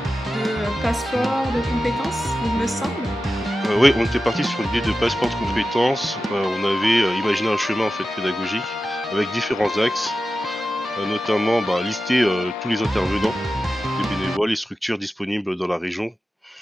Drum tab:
CC |x-------|--------|x-------|--------|
HH |-ooooooo|oooooooo|-ooooooo|oooo----|
SD |--o---o-|--o---o-|--o---o-|--o----o|
T1 |--------|--------|--------|------o-|
BD |o--oo--o|o--oo--o|o--oo--o|o--o----|

CC |--------|--------|--------|--------|
HH |--------|--------|--------|--------|
SD |--------|--------|--------|--------|
T1 |--------|--------|--------|--------|
BD |--------|--------|--------|--------|

CC |xxxxxxxx|
HH |--------|
SD |-oo---o-|
T1 |--------|
BD |oo-oo---|